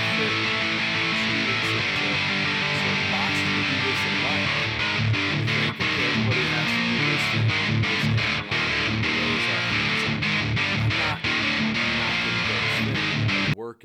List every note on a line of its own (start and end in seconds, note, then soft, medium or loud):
0.00 0.11 A2 medium
0.00 0.11 E3 medium
0.00 0.11 A3 loud
0.12 0.28 A2 loud
0.12 0.28 E3 loud
0.12 0.28 A3 loud
0.29 0.44 A2 medium
0.29 0.45 E3 medium
0.29 0.45 A3 loud
0.45 0.61 A2 medium
0.45 0.61 E3 loud
0.45 0.60 A3 loud
0.62 0.78 A2 medium
0.62 0.78 E3 medium
0.62 0.79 A3 loud
0.79 0.95 A2 loud
0.79 0.95 E3 loud
0.79 0.94 A3 loud
0.95 1.12 A2 medium
0.95 1.12 E3 medium
0.95 1.12 A3 loud
1.13 1.29 A2 loud
1.13 1.28 E3 loud
1.13 1.28 A3 loud
1.29 1.44 A2 medium
1.29 1.45 E3 medium
1.29 1.46 A3 medium
1.46 1.62 A2 loud
1.46 1.62 E3 loud
1.46 1.62 A3 loud
1.63 1.79 A2 medium
1.63 1.79 E3 medium
1.63 1.79 A3 loud
1.79 1.96 G2 loud
1.79 1.95 D3 loud
1.79 1.95 G3 loud
1.95 2.13 G2 medium
1.95 2.12 D3 medium
1.95 2.13 G3 medium
2.13 2.30 G2 loud
2.13 2.28 D3 loud
2.13 2.29 G3 loud
2.29 2.44 G2 medium
2.29 2.45 D3 medium
2.29 2.45 G3 loud
2.45 2.62 G2 loud
2.45 2.62 D3 loud
2.45 2.61 G3 loud
2.62 2.78 G2 medium
2.62 2.78 D3 medium
2.62 2.78 G3 medium
2.79 2.95 G2 loud
2.79 2.95 D3 loud
2.79 2.94 G3 loud
2.95 3.10 G2 medium
2.95 3.10 D3 medium
2.95 3.11 G3 loud
3.11 3.28 G2 medium
3.11 3.28 D3 medium
3.11 3.27 G3 loud
3.28 3.44 G2 medium
3.28 3.45 D3 medium
3.28 3.45 G3 loud
3.45 3.62 G2 loud
3.45 3.62 D3 loud
3.45 3.62 G3 loud
3.63 3.78 G2 medium
3.63 3.79 D3 medium
3.63 3.79 G3 medium
3.79 3.96 G2 medium
3.79 3.95 D3 medium
3.79 3.95 G3 loud
3.96 4.12 G2 medium
3.96 4.13 D3 medium
3.96 4.13 G3 medium
4.14 4.29 G2 loud
4.14 4.29 D3 loud
4.14 4.28 G3 loud
4.29 4.45 G2 medium
4.29 4.46 D3 medium
4.29 4.46 G3 medium
4.46 4.62 D2 medium
4.46 4.63 A2 loud
4.46 4.64 D3 loud
4.63 4.77 D2 medium
4.63 4.78 A2 medium
4.79 4.97 G#2 medium
4.79 4.97 D#3 medium
4.79 4.97 G#3 loud
4.97 5.11 D2 medium
4.97 5.11 A2 medium
5.14 5.31 G2 medium
5.14 5.31 D3 medium
5.14 5.31 G3 loud
5.31 5.45 D2 medium
5.31 5.45 A2 medium
5.48 5.65 D2 loud
5.48 5.65 A2 loud
5.48 5.65 D3 loud
5.81 5.97 D#2 loud
5.81 5.98 A#2 loud
5.81 5.98 D#3 loud
5.98 6.14 D2 medium
5.98 6.14 A2 medium
5.98 6.15 D3 loud
6.15 6.29 D2 medium
6.15 6.29 A2 medium
6.32 6.65 D#2 medium
6.32 6.65 A#2 loud
6.32 6.66 D#3 loud
6.66 6.99 A#2 medium
6.66 6.99 F3 medium
6.66 7.00 A#3 loud
6.99 7.15 D2 loud
6.99 7.15 A2 medium
6.99 7.16 D3 loud
7.16 7.32 D2 medium
7.16 7.32 A2 loud
7.16 7.33 D3 loud
7.33 7.47 D2 medium
7.33 7.47 A2 medium
7.50 7.66 G#2 medium
7.50 7.66 D#3 loud
7.50 7.67 G#3 loud
7.66 7.80 D2 medium
7.66 7.81 A2 medium
7.83 8.00 G2 medium
7.83 8.01 D3 loud
7.83 8.01 G3 loud
8.01 8.15 D2 medium
8.01 8.15 A2 medium
8.18 8.34 D2 loud
8.18 8.34 A2 loud
8.18 8.35 D3 loud
8.52 8.68 D#2 medium
8.52 8.68 A#2 loud
8.52 8.69 D#3 loud
8.68 8.85 D2 medium
8.68 8.85 A2 medium
8.68 8.86 D3 loud
8.86 9.00 D2 medium
8.86 9.00 A2 medium
9.03 9.36 D#2 medium
9.03 9.36 A#2 medium
9.03 9.37 D#3 loud
9.37 9.71 A#2 medium
9.37 9.71 F3 loud
9.37 9.71 A#3 loud
9.71 9.87 D2 medium
9.71 9.88 A2 loud
9.71 9.88 D3 loud
9.88 10.05 D2 loud
9.88 10.05 A2 loud
9.88 10.05 D3 loud
10.06 10.19 D2 medium
10.06 10.19 A2 medium
10.23 10.39 G#2 loud
10.23 10.39 D#3 medium
10.23 10.39 G#3 loud
10.40 10.53 D2 medium
10.40 10.53 A2 medium
10.56 10.73 G2 medium
10.56 10.73 D3 loud
10.56 10.73 G3 loud
10.73 10.87 D2 medium
10.73 10.87 A2 medium
10.90 11.07 D2 medium
10.90 11.07 A2 medium
10.90 11.07 D3 loud
11.24 11.41 D#2 medium
11.24 11.41 A#2 loud
11.24 11.41 D#3 loud
11.41 11.57 D2 medium
11.41 11.58 A2 loud
11.41 11.58 D3 loud
11.58 11.72 D2 medium
11.58 11.72 A2 medium
11.74 12.08 D#2 loud
11.74 12.08 A#2 medium
11.74 12.09 D#3 loud
12.09 12.43 A#2 medium
12.09 12.43 F3 medium
12.09 12.43 A#3 loud
12.43 12.59 D2 medium
12.43 12.60 A2 loud
12.43 12.60 D3 loud
12.60 12.77 D2 medium
12.60 12.77 A2 loud
12.60 12.77 D3 loud
12.78 12.91 D2 medium
12.78 12.91 A2 medium
12.95 13.11 G#2 medium
12.95 13.11 D#3 loud
12.95 13.11 G#3 loud
13.11 13.25 D2 medium
13.11 13.25 A2 medium
13.28 13.45 G2 medium
13.28 13.45 D3 loud
13.28 13.46 G3 loud
13.46 13.54 D2 medium
13.46 13.54 A2 medium